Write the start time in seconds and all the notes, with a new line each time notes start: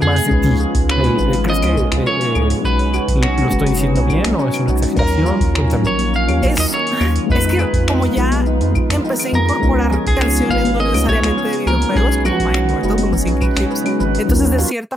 Already playing: D#3 F3 G#3 B3 D#4 F4 B4
0.02 F2 G#4, shaker
0.16 open hi-hat, shaker
0.27 C#2 G#3 C#4 D#4, kick
0.31 C#3 F3 C#4 F4 B4, shaker
0.46 C#4
0.60 G#4, shaker
0.75 C#2, kick, open hi-hat, shaker
0.89 C#4 B4, finger snap, shaker
1.04 open hi-hat, shaker
1.16 G#1 G#3 C#4 D#4 F4 B4, kick, shaker
1.33 open hi-hat, shaker
1.48 C#4 D#5, shaker
1.62 C#2 C#4, open hi-hat, claves, shaker
1.73 G#3 C#4 D#4, kick
1.77 F4 B4, shaker
1.92 C#2 F4, finger snap, open hi-hat, shaker
2.06 C#4 C#5, shaker
2.21 open hi-hat, shaker
2.35 C#2 G#4, claves, shaker
2.50 open hi-hat, shaker
2.61 B1 G#3 C#4 D#4, kick, shaker
2.65 C#3 F#3 B3 D#4 F#4 B4
2.79 C#4, open hi-hat
2.94 F#4, claves, shaker
3.08 B1, kick, open hi-hat, shaker
3.22 C#4 F#4, finger snap, shaker
3.38 open hi-hat, shaker
3.49 F#1 G#3 C#4 D#4 F#4 B4, kick, shaker
3.67 open hi-hat, shaker
3.81 C#4, shaker
3.95 B1 C#4, open hi-hat, shaker
4.06 G#3 C#4 D#4, kick, claves, shaker
4.11 F#4 B4
4.24 B1 D#4, finger snap, open hi-hat, shaker
4.39 C#4, shaker
4.54 open hi-hat, claves, shaker
4.68 B1 F#4, shaker
4.82 open hi-hat, shaker
4.93 D#2 D#3 F#3 A#3 C#4 D#4 F4, kick, crash, shaker
4.97 C#4 F4 A#4
5.11 C#4
5.26 F4, low conga, shaker
5.40 D#2, kick, open hi-hat, shaker
5.55 C#4, finger snap, shaker
5.70 open hi-hat, shaker
5.82 A#1 F#3 C#4 D#4 F4 A#4, kick, shaker
5.87 C#5
5.99 open hi-hat, high conga, shaker
6.13 C#4 F5, shaker
6.28 D#2 C#4, open hi-hat, low conga, claves, shaker
6.39 F#3 C#4 D#4, kick, high conga, shaker
6.44 F4 A#4
6.57 D#2 D#4 D#5, finger snap, open hi-hat, shaker
6.72 C#4 C#5, shaker
6.87 open hi-hat, shaker
7.01 D#2 F4, high conga, claves, shaker
7.16 open hi-hat, shaker
7.26 F2 F3 G#3 B3 D#4, kick
7.30 F4 B4, shaker
7.45 D#4
7.59 G#4, claves, shaker
7.73 F2, kick, open hi-hat, shaker
7.88 D#4, finger snap, shaker
8.02 open hi-hat, shaker
8.15 B1 G#3 B3 D#4 F4 B4, shaker
8.32 open hi-hat, high conga, shaker
8.46 D#4, shaker
8.61 F2 D#4, open hi-hat, shaker
8.72 G#3 B3 D#4, kick, claves, shaker
8.77 F4 B4
8.90 F2 F4, finger snap, open hi-hat, shaker
9.04 D#4, shaker
9.20 open hi-hat, claves, shaker
9.33 F2 G#4 A#4, low conga, shaker
9.49 open hi-hat, shaker
9.60 C#2 C#3 F3 G#3 C#4 D#4, kick, shaker
9.65 B3 F4
9.77 C#4
9.91 G#4, low conga, shaker
10.06 C#2 G#4, kick, open hi-hat, shaker
10.21 C#4, finger snap, shaker
10.36 open hi-hat, shaker
10.49 G#1 G#3 C#4 D#4 F4 B4 F5, kick, shaker
10.65 open hi-hat, high conga, shaker
10.79 C#4 D#5, shaker
10.93 C#2 C#4, open hi-hat, low conga, claves, shaker
11.05 G#3 C#4 D#4 C#5, kick, high conga, shaker
11.10 F4 B4
11.22 C#2 F4, finger snap, open hi-hat, shaker
11.38 C#4, shaker
11.53 open hi-hat, shaker
11.66 C#2 G#4 A#4, high conga, claves, shaker
11.82 open hi-hat, shaker
11.92 B1 G#3 C#4 D#4, kick, shaker
11.96 C#3 F#3 D#4 F#4 G#4 B4
12.11 C#4
12.25 F#4, low conga, claves, shaker
12.40 B1, kick, open hi-hat, shaker
12.54 C#4, finger snap, shaker
12.69 open hi-hat, shaker
12.82 F#1 G#3 C#4 D#4 F#4 B4, shaker
12.98 open hi-hat, high conga, shaker
13.12 C#4, kick, shaker
13.27 B1 C#4, open hi-hat, shaker
13.41 B4, kick, claves, shaker
13.56 B1 C#4, finger snap, open hi-hat, shaker
13.71 B4, shaker
13.84 G#3 C#4 D#4 F#4 B4, open hi-hat, claves, shaker
14.00 G#1 B4, low conga, shaker
14.15 open hi-hat, shaker
14.25 D#2 D#3 F#3 A#3 C#4 D#4 F4, kick, shaker
14.30 F4 A#4
14.44 C#4
14.58 F4, low conga, shaker